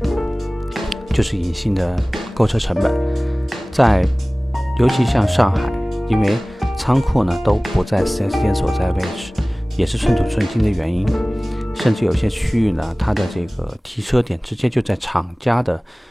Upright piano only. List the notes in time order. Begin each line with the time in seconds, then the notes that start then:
0.01 A#3 D4
0.07 F4 G#4
0.17 A4
2.76 D#4 D5
2.82 F4 A#4
4.54 A#5
4.88 G5
5.08 F5
5.23 D#5
5.52 A#3 D4
5.58 F4 A#4
7.97 A#3 D4 F4
8.01 A4
8.27 D4 D#4
8.34 F4 A4
8.43 A#4
10.02 D4 D#4 F4
10.07 A#4
11.04 A3 D4
11.11 A#3 F4 A4